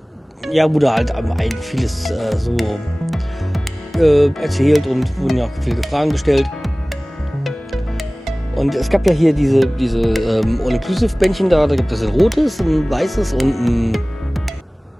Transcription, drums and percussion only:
0, 0, Header, 1, 2, 480
1, 0, Start_track
1, 0, Tempo, 540541
1, 862, Time_signature, 4, 2, 24, 8
1, 12972, End_track
2, 0, Start_track
2, 0, Title_t, "Drums"
2, 861, Note_on_c, 9, 36, 101
2, 950, Note_off_c, 9, 36, 0
2, 1230, Note_on_c, 9, 36, 80
2, 1319, Note_off_c, 9, 36, 0
2, 1341, Note_on_c, 9, 26, 105
2, 1429, Note_off_c, 9, 26, 0
2, 1579, Note_on_c, 9, 36, 93
2, 1668, Note_off_c, 9, 36, 0
2, 2059, Note_on_c, 9, 36, 95
2, 2148, Note_off_c, 9, 36, 0
2, 2301, Note_on_c, 9, 26, 101
2, 2390, Note_off_c, 9, 26, 0
2, 2781, Note_on_c, 9, 36, 106
2, 2870, Note_off_c, 9, 36, 0
2, 3150, Note_on_c, 9, 36, 83
2, 3239, Note_off_c, 9, 36, 0
2, 3260, Note_on_c, 9, 26, 106
2, 3349, Note_off_c, 9, 26, 0
2, 3500, Note_on_c, 9, 36, 87
2, 3588, Note_off_c, 9, 36, 0
2, 4222, Note_on_c, 9, 26, 107
2, 4310, Note_off_c, 9, 26, 0
2, 4460, Note_on_c, 9, 36, 86
2, 4549, Note_off_c, 9, 36, 0
2, 4702, Note_on_c, 9, 36, 104
2, 4790, Note_off_c, 9, 36, 0
2, 5071, Note_on_c, 9, 36, 81
2, 5160, Note_off_c, 9, 36, 0
2, 5180, Note_on_c, 9, 26, 106
2, 5269, Note_off_c, 9, 26, 0
2, 5420, Note_on_c, 9, 36, 85
2, 5509, Note_off_c, 9, 36, 0
2, 5900, Note_on_c, 9, 36, 96
2, 5989, Note_off_c, 9, 36, 0
2, 6143, Note_on_c, 9, 26, 105
2, 6232, Note_off_c, 9, 26, 0
2, 7101, Note_on_c, 9, 26, 108
2, 7190, Note_off_c, 9, 26, 0
2, 8063, Note_on_c, 9, 26, 104
2, 8152, Note_off_c, 9, 26, 0
2, 8542, Note_on_c, 9, 36, 103
2, 8631, Note_off_c, 9, 36, 0
2, 8911, Note_on_c, 9, 36, 79
2, 9000, Note_off_c, 9, 36, 0
2, 9020, Note_on_c, 9, 26, 103
2, 9108, Note_off_c, 9, 26, 0
2, 9260, Note_on_c, 9, 36, 86
2, 9349, Note_off_c, 9, 36, 0
2, 9740, Note_on_c, 9, 36, 95
2, 9829, Note_off_c, 9, 36, 0
2, 9981, Note_on_c, 9, 26, 105
2, 10070, Note_off_c, 9, 26, 0
2, 10462, Note_on_c, 9, 36, 102
2, 10550, Note_off_c, 9, 36, 0
2, 10830, Note_on_c, 9, 36, 81
2, 10919, Note_off_c, 9, 36, 0
2, 10939, Note_on_c, 9, 26, 110
2, 11027, Note_off_c, 9, 26, 0
2, 11180, Note_on_c, 9, 36, 91
2, 11269, Note_off_c, 9, 36, 0
2, 11901, Note_on_c, 9, 26, 104
2, 11989, Note_off_c, 9, 26, 0
2, 12140, Note_on_c, 9, 36, 87
2, 12229, Note_off_c, 9, 36, 0
2, 12382, Note_on_c, 9, 36, 108
2, 12471, Note_off_c, 9, 36, 0
2, 12751, Note_on_c, 9, 36, 84
2, 12839, Note_off_c, 9, 36, 0
2, 12859, Note_on_c, 9, 26, 109
2, 12948, Note_off_c, 9, 26, 0
2, 12972, End_track
0, 0, End_of_file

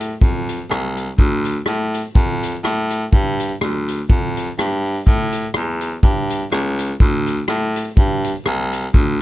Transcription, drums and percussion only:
0, 0, Header, 1, 2, 480
1, 0, Start_track
1, 0, Key_signature, -1, "minor"
1, 0, Tempo, 485044
1, 1173, Time_signature, 4, 2, 24, 8
1, 9122, End_track
2, 0, Start_track
2, 0, Title_t, "Drums"
2, 6, Note_on_c, 9, 42, 86
2, 105, Note_off_c, 9, 42, 0
2, 213, Note_on_c, 9, 36, 114
2, 312, Note_off_c, 9, 36, 0
2, 483, Note_on_c, 9, 42, 99
2, 582, Note_off_c, 9, 42, 0
2, 706, Note_on_c, 9, 37, 114
2, 805, Note_off_c, 9, 37, 0
2, 960, Note_on_c, 9, 42, 86
2, 1059, Note_off_c, 9, 42, 0
2, 1173, Note_on_c, 9, 36, 96
2, 1272, Note_off_c, 9, 36, 0
2, 1433, Note_on_c, 9, 42, 91
2, 1532, Note_off_c, 9, 42, 0
2, 1641, Note_on_c, 9, 37, 120
2, 1740, Note_off_c, 9, 37, 0
2, 1921, Note_on_c, 9, 42, 83
2, 2020, Note_off_c, 9, 42, 0
2, 2132, Note_on_c, 9, 36, 116
2, 2231, Note_off_c, 9, 36, 0
2, 2406, Note_on_c, 9, 42, 98
2, 2505, Note_off_c, 9, 42, 0
2, 2618, Note_on_c, 9, 37, 117
2, 2717, Note_off_c, 9, 37, 0
2, 2874, Note_on_c, 9, 42, 100
2, 2973, Note_off_c, 9, 42, 0
2, 3094, Note_on_c, 9, 36, 109
2, 3193, Note_off_c, 9, 36, 0
2, 3360, Note_on_c, 9, 42, 89
2, 3459, Note_off_c, 9, 42, 0
2, 3575, Note_on_c, 9, 37, 110
2, 3674, Note_off_c, 9, 37, 0
2, 3844, Note_on_c, 9, 42, 93
2, 3943, Note_off_c, 9, 42, 0
2, 4053, Note_on_c, 9, 36, 119
2, 4152, Note_off_c, 9, 36, 0
2, 4324, Note_on_c, 9, 42, 100
2, 4423, Note_off_c, 9, 42, 0
2, 4541, Note_on_c, 9, 37, 110
2, 4640, Note_off_c, 9, 37, 0
2, 4798, Note_on_c, 9, 46, 55
2, 4897, Note_off_c, 9, 46, 0
2, 5012, Note_on_c, 9, 44, 61
2, 5015, Note_on_c, 9, 36, 104
2, 5110, Note_off_c, 9, 44, 0
2, 5114, Note_off_c, 9, 36, 0
2, 5270, Note_on_c, 9, 42, 89
2, 5369, Note_off_c, 9, 42, 0
2, 5483, Note_on_c, 9, 37, 118
2, 5582, Note_off_c, 9, 37, 0
2, 5749, Note_on_c, 9, 42, 86
2, 5848, Note_off_c, 9, 42, 0
2, 5968, Note_on_c, 9, 36, 116
2, 6067, Note_off_c, 9, 36, 0
2, 6237, Note_on_c, 9, 42, 103
2, 6336, Note_off_c, 9, 42, 0
2, 6454, Note_on_c, 9, 37, 118
2, 6553, Note_off_c, 9, 37, 0
2, 6715, Note_on_c, 9, 42, 91
2, 6814, Note_off_c, 9, 42, 0
2, 6929, Note_on_c, 9, 36, 103
2, 7028, Note_off_c, 9, 36, 0
2, 7191, Note_on_c, 9, 42, 87
2, 7290, Note_off_c, 9, 42, 0
2, 7401, Note_on_c, 9, 37, 114
2, 7500, Note_off_c, 9, 37, 0
2, 7677, Note_on_c, 9, 42, 90
2, 7776, Note_off_c, 9, 42, 0
2, 7886, Note_on_c, 9, 36, 117
2, 7985, Note_off_c, 9, 36, 0
2, 8158, Note_on_c, 9, 42, 96
2, 8257, Note_off_c, 9, 42, 0
2, 8369, Note_on_c, 9, 37, 106
2, 8468, Note_off_c, 9, 37, 0
2, 8634, Note_on_c, 9, 42, 86
2, 8733, Note_off_c, 9, 42, 0
2, 8849, Note_on_c, 9, 36, 106
2, 8948, Note_off_c, 9, 36, 0
2, 9122, End_track
0, 0, End_of_file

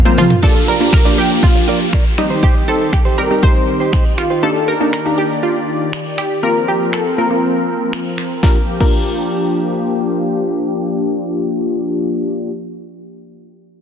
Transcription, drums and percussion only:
0, 0, Header, 1, 2, 480
1, 0, Start_track
1, 0, Key_signature, -2, "minor"
1, 0, Tempo, 500000
1, 413, Time_signature, 4, 2, 24, 8
1, 13264, End_track
2, 0, Start_track
2, 0, Title_t, "Drums"
2, 53, Note_on_c, 9, 47, 72
2, 54, Note_on_c, 9, 42, 56
2, 54, Note_on_c, 9, 82, 52
2, 149, Note_off_c, 9, 47, 0
2, 150, Note_off_c, 9, 42, 0
2, 150, Note_off_c, 9, 82, 0
2, 171, Note_on_c, 9, 46, 82
2, 171, Note_on_c, 9, 82, 61
2, 172, Note_on_c, 9, 45, 103
2, 267, Note_off_c, 9, 46, 0
2, 267, Note_off_c, 9, 82, 0
2, 268, Note_off_c, 9, 45, 0
2, 291, Note_on_c, 9, 42, 78
2, 291, Note_on_c, 9, 82, 78
2, 293, Note_on_c, 9, 43, 99
2, 387, Note_off_c, 9, 42, 0
2, 387, Note_off_c, 9, 82, 0
2, 389, Note_off_c, 9, 43, 0
2, 412, Note_on_c, 9, 36, 113
2, 508, Note_off_c, 9, 36, 0
2, 890, Note_on_c, 9, 36, 113
2, 893, Note_on_c, 9, 26, 104
2, 986, Note_off_c, 9, 36, 0
2, 989, Note_off_c, 9, 26, 0
2, 1372, Note_on_c, 9, 36, 99
2, 1468, Note_off_c, 9, 36, 0
2, 1852, Note_on_c, 9, 36, 117
2, 1854, Note_on_c, 9, 26, 102
2, 1948, Note_off_c, 9, 36, 0
2, 1950, Note_off_c, 9, 26, 0
2, 2094, Note_on_c, 9, 26, 60
2, 2190, Note_off_c, 9, 26, 0
2, 2333, Note_on_c, 9, 36, 112
2, 2429, Note_off_c, 9, 36, 0
2, 2811, Note_on_c, 9, 36, 106
2, 2814, Note_on_c, 9, 26, 98
2, 2907, Note_off_c, 9, 36, 0
2, 2910, Note_off_c, 9, 26, 0
2, 3293, Note_on_c, 9, 36, 101
2, 3389, Note_off_c, 9, 36, 0
2, 3772, Note_on_c, 9, 36, 112
2, 3774, Note_on_c, 9, 26, 102
2, 3868, Note_off_c, 9, 36, 0
2, 3870, Note_off_c, 9, 26, 0
2, 4013, Note_on_c, 9, 26, 59
2, 4109, Note_off_c, 9, 26, 0
2, 4734, Note_on_c, 9, 26, 99
2, 4830, Note_off_c, 9, 26, 0
2, 5694, Note_on_c, 9, 26, 104
2, 5790, Note_off_c, 9, 26, 0
2, 5934, Note_on_c, 9, 26, 57
2, 6030, Note_off_c, 9, 26, 0
2, 6653, Note_on_c, 9, 26, 97
2, 6749, Note_off_c, 9, 26, 0
2, 7614, Note_on_c, 9, 26, 99
2, 7710, Note_off_c, 9, 26, 0
2, 7854, Note_on_c, 9, 26, 55
2, 7950, Note_off_c, 9, 26, 0
2, 8093, Note_on_c, 9, 36, 104
2, 8093, Note_on_c, 9, 38, 81
2, 8189, Note_off_c, 9, 36, 0
2, 8189, Note_off_c, 9, 38, 0
2, 8453, Note_on_c, 9, 36, 90
2, 8453, Note_on_c, 9, 49, 77
2, 8549, Note_off_c, 9, 36, 0
2, 8549, Note_off_c, 9, 49, 0
2, 13264, End_track
0, 0, End_of_file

